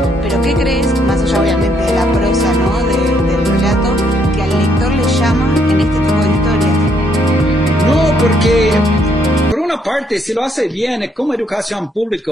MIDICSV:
0, 0, Header, 1, 5, 480
1, 0, Start_track
1, 0, Key_signature, -4, "minor"
1, 0, Tempo, 526316
1, 33, Time_signature, 4, 2, 24, 8
1, 8681, End_track
2, 0, Start_track
2, 0, Title_t, "String quartet"
2, 0, Program_c, 0, 48
2, 0, Note_on_c, 0, 58, 75
2, 0, Note_on_c, 0, 67, 71
2, 321, Note_on_c, 0, 64, 72
2, 428, Note_on_c, 0, 60, 80
2, 3869, Note_on_c, 0, 53, 80
2, 3870, Note_off_c, 0, 64, 0
2, 4148, Note_on_c, 0, 63, 71
2, 4986, Note_off_c, 0, 60, 0
2, 8681, Note_off_c, 0, 53, 0
2, 8681, Note_off_c, 0, 58, 0
2, 8681, Note_off_c, 0, 63, 0
2, 8681, Note_off_c, 0, 67, 0
2, 8681, End_track
3, 0, Start_track
3, 0, Title_t, "Grand piano"
3, 0, Program_c, 1, 0
3, 0, Control_c, 1, 64, 127
3, 35, Note_on_c, 1, 52, 79
3, 46, Control_c, 1, 64, 0
3, 171, Note_off_c, 1, 52, 0
3, 203, Control_c, 1, 64, 127
3, 275, Note_on_c, 1, 58, 75
3, 502, Note_off_c, 1, 58, 0
3, 515, Note_on_c, 1, 52, 69
3, 651, Note_off_c, 1, 52, 0
3, 754, Note_on_c, 1, 60, 71
3, 890, Note_off_c, 1, 60, 0
3, 994, Note_on_c, 1, 52, 88
3, 1222, Note_off_c, 1, 52, 0
3, 1236, Note_on_c, 1, 64, 96
3, 1462, Note_off_c, 1, 64, 0
3, 1474, Note_on_c, 1, 52, 68
3, 1701, Note_off_c, 1, 52, 0
3, 1711, Note_on_c, 1, 58, 91
3, 1940, Note_off_c, 1, 58, 0
3, 1949, Note_on_c, 1, 52, 82
3, 2087, Note_off_c, 1, 52, 0
3, 2186, Note_on_c, 1, 58, 75
3, 2417, Note_off_c, 1, 58, 0
3, 2430, Note_on_c, 1, 52, 70
3, 2568, Note_off_c, 1, 52, 0
3, 2671, Note_on_c, 1, 60, 70
3, 2808, Note_off_c, 1, 60, 0
3, 2912, Note_on_c, 1, 52, 86
3, 3140, Note_off_c, 1, 52, 0
3, 3149, Note_on_c, 1, 55, 70
3, 3288, Note_off_c, 1, 55, 0
3, 3392, Note_on_c, 1, 70, 67
3, 3620, Note_off_c, 1, 70, 0
3, 3630, Note_on_c, 1, 67, 67
3, 3859, Note_off_c, 1, 67, 0
3, 3871, Note_on_c, 1, 51, 77
3, 3884, Control_c, 1, 64, 0
3, 4009, Note_off_c, 1, 51, 0
3, 4036, Control_c, 1, 64, 127
3, 4111, Note_on_c, 1, 56, 77
3, 4340, Note_off_c, 1, 56, 0
3, 4351, Note_on_c, 1, 51, 66
3, 4488, Note_off_c, 1, 51, 0
3, 4586, Note_on_c, 1, 60, 68
3, 4726, Note_off_c, 1, 60, 0
3, 4830, Note_on_c, 1, 51, 89
3, 5059, Note_off_c, 1, 51, 0
3, 5070, Note_on_c, 1, 63, 98
3, 5299, Note_off_c, 1, 63, 0
3, 5312, Note_on_c, 1, 51, 69
3, 5540, Note_off_c, 1, 51, 0
3, 5550, Note_on_c, 1, 56, 91
3, 5779, Note_off_c, 1, 56, 0
3, 5789, Note_on_c, 1, 51, 79
3, 5927, Note_off_c, 1, 51, 0
3, 6030, Note_on_c, 1, 56, 79
3, 6260, Note_off_c, 1, 56, 0
3, 6269, Note_on_c, 1, 51, 66
3, 6408, Note_off_c, 1, 51, 0
3, 6513, Note_on_c, 1, 60, 72
3, 6649, Note_off_c, 1, 60, 0
3, 6748, Note_on_c, 1, 51, 99
3, 6978, Note_off_c, 1, 51, 0
3, 6990, Note_on_c, 1, 63, 95
3, 7219, Note_off_c, 1, 63, 0
3, 7230, Note_on_c, 1, 51, 73
3, 7459, Note_off_c, 1, 51, 0
3, 7471, Note_on_c, 1, 56, 96
3, 7700, Note_off_c, 1, 56, 0
3, 7709, Note_on_c, 1, 51, 79
3, 7724, Control_c, 1, 64, 0
3, 7847, Note_off_c, 1, 51, 0
3, 7886, Control_c, 1, 64, 127
3, 7950, Note_on_c, 1, 56, 80
3, 8179, Note_off_c, 1, 56, 0
3, 8192, Note_on_c, 1, 51, 73
3, 8329, Note_off_c, 1, 51, 0
3, 8432, Note_on_c, 1, 60, 72
3, 8569, Note_off_c, 1, 60, 0
3, 8681, End_track
4, 0, Start_track
4, 0, Title_t, "Sub bass"
4, 0, Program_c, 2, 38
4, 33, Note_on_c, 2, 36, 82
4, 3849, Note_off_c, 2, 36, 0
4, 3871, Note_on_c, 2, 41, 91
4, 7688, Note_off_c, 2, 41, 0
4, 7711, Note_on_c, 2, 39, 88
4, 8681, Note_off_c, 2, 39, 0
4, 8681, End_track
5, 0, Start_track
5, 0, Title_t, "Drums"
5, 32, Note_on_c, 9, 36, 85
5, 33, Note_on_c, 9, 82, 27
5, 123, Note_off_c, 9, 36, 0
5, 125, Note_off_c, 9, 82, 0
5, 272, Note_on_c, 9, 82, 64
5, 363, Note_off_c, 9, 82, 0
5, 391, Note_on_c, 9, 82, 36
5, 482, Note_off_c, 9, 82, 0
5, 511, Note_on_c, 9, 36, 100
5, 513, Note_on_c, 9, 82, 28
5, 602, Note_off_c, 9, 36, 0
5, 604, Note_off_c, 9, 82, 0
5, 754, Note_on_c, 9, 82, 67
5, 845, Note_off_c, 9, 82, 0
5, 872, Note_on_c, 9, 82, 38
5, 963, Note_off_c, 9, 82, 0
5, 991, Note_on_c, 9, 82, 27
5, 992, Note_on_c, 9, 36, 97
5, 1082, Note_off_c, 9, 82, 0
5, 1083, Note_off_c, 9, 36, 0
5, 1231, Note_on_c, 9, 82, 64
5, 1322, Note_off_c, 9, 82, 0
5, 1353, Note_on_c, 9, 82, 38
5, 1444, Note_off_c, 9, 82, 0
5, 1471, Note_on_c, 9, 36, 90
5, 1474, Note_on_c, 9, 82, 29
5, 1562, Note_off_c, 9, 36, 0
5, 1566, Note_off_c, 9, 82, 0
5, 1714, Note_on_c, 9, 82, 67
5, 1805, Note_off_c, 9, 82, 0
5, 1834, Note_on_c, 9, 82, 34
5, 1926, Note_off_c, 9, 82, 0
5, 1950, Note_on_c, 9, 36, 94
5, 1954, Note_on_c, 9, 82, 29
5, 2041, Note_off_c, 9, 36, 0
5, 2045, Note_off_c, 9, 82, 0
5, 2191, Note_on_c, 9, 82, 67
5, 2282, Note_off_c, 9, 82, 0
5, 2311, Note_on_c, 9, 82, 36
5, 2402, Note_off_c, 9, 82, 0
5, 2429, Note_on_c, 9, 36, 91
5, 2430, Note_on_c, 9, 82, 28
5, 2520, Note_off_c, 9, 36, 0
5, 2521, Note_off_c, 9, 82, 0
5, 2671, Note_on_c, 9, 82, 68
5, 2762, Note_off_c, 9, 82, 0
5, 2793, Note_on_c, 9, 82, 38
5, 2885, Note_off_c, 9, 82, 0
5, 2909, Note_on_c, 9, 36, 93
5, 2914, Note_on_c, 9, 82, 27
5, 3000, Note_off_c, 9, 36, 0
5, 3006, Note_off_c, 9, 82, 0
5, 3150, Note_on_c, 9, 82, 63
5, 3241, Note_off_c, 9, 82, 0
5, 3272, Note_on_c, 9, 82, 37
5, 3363, Note_off_c, 9, 82, 0
5, 3389, Note_on_c, 9, 36, 94
5, 3393, Note_on_c, 9, 82, 28
5, 3481, Note_off_c, 9, 36, 0
5, 3484, Note_off_c, 9, 82, 0
5, 3631, Note_on_c, 9, 82, 69
5, 3722, Note_off_c, 9, 82, 0
5, 3750, Note_on_c, 9, 82, 36
5, 3842, Note_off_c, 9, 82, 0
5, 3869, Note_on_c, 9, 36, 96
5, 3870, Note_on_c, 9, 82, 30
5, 3960, Note_off_c, 9, 36, 0
5, 3962, Note_off_c, 9, 82, 0
5, 4111, Note_on_c, 9, 82, 65
5, 4202, Note_off_c, 9, 82, 0
5, 4230, Note_on_c, 9, 82, 35
5, 4321, Note_off_c, 9, 82, 0
5, 4349, Note_on_c, 9, 36, 95
5, 4354, Note_on_c, 9, 82, 30
5, 4441, Note_off_c, 9, 36, 0
5, 4445, Note_off_c, 9, 82, 0
5, 4592, Note_on_c, 9, 82, 69
5, 4683, Note_off_c, 9, 82, 0
5, 4714, Note_on_c, 9, 82, 38
5, 4805, Note_off_c, 9, 82, 0
5, 4830, Note_on_c, 9, 36, 102
5, 4834, Note_on_c, 9, 82, 28
5, 4921, Note_off_c, 9, 36, 0
5, 4926, Note_off_c, 9, 82, 0
5, 5073, Note_on_c, 9, 82, 65
5, 5165, Note_off_c, 9, 82, 0
5, 5191, Note_on_c, 9, 82, 42
5, 5282, Note_off_c, 9, 82, 0
5, 5309, Note_on_c, 9, 82, 29
5, 5310, Note_on_c, 9, 36, 99
5, 5400, Note_off_c, 9, 82, 0
5, 5402, Note_off_c, 9, 36, 0
5, 5551, Note_on_c, 9, 82, 72
5, 5642, Note_off_c, 9, 82, 0
5, 5671, Note_on_c, 9, 82, 38
5, 5762, Note_off_c, 9, 82, 0
5, 5790, Note_on_c, 9, 36, 96
5, 5793, Note_on_c, 9, 82, 31
5, 5882, Note_off_c, 9, 36, 0
5, 5884, Note_off_c, 9, 82, 0
5, 6031, Note_on_c, 9, 82, 65
5, 6122, Note_off_c, 9, 82, 0
5, 6150, Note_on_c, 9, 82, 39
5, 6241, Note_off_c, 9, 82, 0
5, 6271, Note_on_c, 9, 36, 105
5, 6273, Note_on_c, 9, 82, 30
5, 6362, Note_off_c, 9, 36, 0
5, 6364, Note_off_c, 9, 82, 0
5, 6512, Note_on_c, 9, 82, 74
5, 6603, Note_off_c, 9, 82, 0
5, 6632, Note_on_c, 9, 82, 41
5, 6723, Note_off_c, 9, 82, 0
5, 6751, Note_on_c, 9, 36, 107
5, 6752, Note_on_c, 9, 82, 28
5, 6842, Note_off_c, 9, 36, 0
5, 6843, Note_off_c, 9, 82, 0
5, 6993, Note_on_c, 9, 82, 70
5, 7084, Note_off_c, 9, 82, 0
5, 7112, Note_on_c, 9, 82, 45
5, 7203, Note_off_c, 9, 82, 0
5, 7230, Note_on_c, 9, 36, 102
5, 7231, Note_on_c, 9, 82, 29
5, 7322, Note_off_c, 9, 36, 0
5, 7322, Note_off_c, 9, 82, 0
5, 7473, Note_on_c, 9, 82, 76
5, 7564, Note_off_c, 9, 82, 0
5, 7591, Note_on_c, 9, 82, 40
5, 7682, Note_off_c, 9, 82, 0
5, 7711, Note_on_c, 9, 36, 98
5, 7713, Note_on_c, 9, 82, 30
5, 7802, Note_off_c, 9, 36, 0
5, 7804, Note_off_c, 9, 82, 0
5, 7950, Note_on_c, 9, 82, 73
5, 8041, Note_off_c, 9, 82, 0
5, 8072, Note_on_c, 9, 82, 41
5, 8163, Note_off_c, 9, 82, 0
5, 8190, Note_on_c, 9, 36, 102
5, 8194, Note_on_c, 9, 82, 32
5, 8281, Note_off_c, 9, 36, 0
5, 8285, Note_off_c, 9, 82, 0
5, 8430, Note_on_c, 9, 82, 77
5, 8521, Note_off_c, 9, 82, 0
5, 8549, Note_on_c, 9, 82, 45
5, 8641, Note_off_c, 9, 82, 0
5, 8681, End_track
0, 0, End_of_file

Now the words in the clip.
pero ¿qué crees, más allá obviamente de la prosa, ¿no? De- del relato, que al lector le llaman en este tipo de historias? No, porque por una parte, si lo hace bien, es como educación pública.